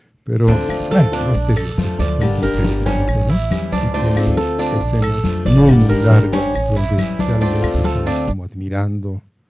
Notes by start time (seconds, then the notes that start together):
0.47 D2 D3 A3 C4 D4 F4, high conga, long guiro
0.68 D2 A3 C4 F4, high conga, claves
0.80 D2
0.91 A4, high conga, short guiro
1.12 A3 C4 D4 F4, high conga, short guiro
1.34 A#1, muted steel-string acoustic guitar stroke, high conga, long guiro
1.56 A4, high conga, claves
1.77 F2 F3 A3 D4 F4, high conga, short guiro
1.99 D2 D5, high conga, short guiro
2.20 G1 D3 G3 A#3 D4 G4, high conga, long guiro, claves
2.42 G1 G3 A#3 D4 G4 A#4, high conga
2.53 G1
2.64 high conga, short guiro
2.86 G3 A#3 C#4 D4 G4, high conga, short guiro
3.07 A1, muted steel-string acoustic guitar stroke, high conga, long guiro, claves
3.29 E4, high conga
3.50 E2 E3 G3 C#4 E4, high conga, short guiro, claves
3.72 C#2 D4, high conga, short guiro
3.94 D2 D3 A3 C4 D4 F4, high conga, long guiro
4.15 D2 A3 C4 F4, high conga, claves
4.27 D2
4.37 A4, high conga, short guiro
4.58 A3 C4 D4 F4, high conga, short guiro
4.80 A#1, muted steel-string acoustic guitar stroke, high conga, long guiro
5.02 A4, high conga, claves
5.24 F2 F3 A3 D4 F4, high conga, short guiro
5.45 A1 D5, high conga, short guiro
5.67 G1 D3 G3 A#3 D4 G4, long guiro, claves
5.89 G1 G3 A#3 D4 G4 A#4, high conga
6.00 G1
6.11 high conga, short guiro
6.32 G3 A#3 C#4 D4 G4, high conga, short guiro
6.54 A1, muted steel-string acoustic guitar stroke, high conga, long guiro, claves
6.76 E4, high conga
6.97 A1 E3 G3 C#4 E4, high conga, short guiro, claves
7.19 C#2 D4, high conga, short guiro
7.41 D2 D3 A3 C4 D4 F4, long guiro
7.62 D2 A3 C4 F4, high conga, claves
7.74 D2
7.84 A4, high conga, short guiro
8.06 A3 C4 D4 F4, high conga, short guiro
8.27 A#1, muted steel-string acoustic guitar stroke, high conga, long guiro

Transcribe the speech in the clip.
Pero bueno, no es tedioso, es bastante interesante, ¿no? Y tiene escenas muy, muy largas donde realmente estamos como admirando